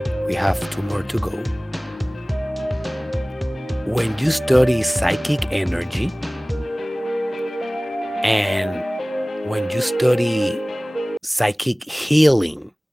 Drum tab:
HH |x-x-x-x-x-x-x-x-|x-x-x-x-x-x-x-x-|x-x-x-x-xxxxx-x-|----------------|
SD |---oo-------o---|---oo-------o---|---oo-------o---|----------------|
BD |o--o----o-o---o-|o--o--o-o-o-----|o--o--o-o-o---o-|----------------|

HH |----------------|
SD |----------------|
BD |----------------|